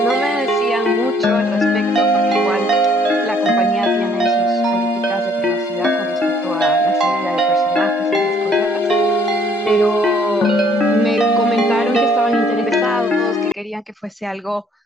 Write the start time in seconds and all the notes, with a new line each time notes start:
Already playing: G#3 F4 G4 G#4 F5 G5
0.10 G5
0.48 G#4
0.86 F4
1.23 G#3 C4 G#4 D#5
1.61 D#4
1.96 C5 F5
2.32 G#4 G5
2.69 C5 F5
3.05 D#5
3.10 D#4
3.46 A#3 F4 F5
3.83 F4 D#5
4.20 F5
4.26 D5
4.64 A#5
5.04 D5
5.44 F4
5.84 C4 D#4 D#5
6.22 D#4
6.61 D#5 F5
7.01 G5 C6
7.38 C5 F5
7.76 D#4 D#5
8.12 G#3 G4 F5 G5
8.52 F4 D#5
8.90 G#4 F5
9.28 G5
9.67 G#4
10.04 F4
10.41 G#3 A#3 G#4 D5
10.49 C5
10.59 D5
10.81 D4
11.18 A#4 F5
11.58 G#4 G5
11.95 A#4 F5
12.33 D4
12.72 G3 F4 D#5
13.11 D#4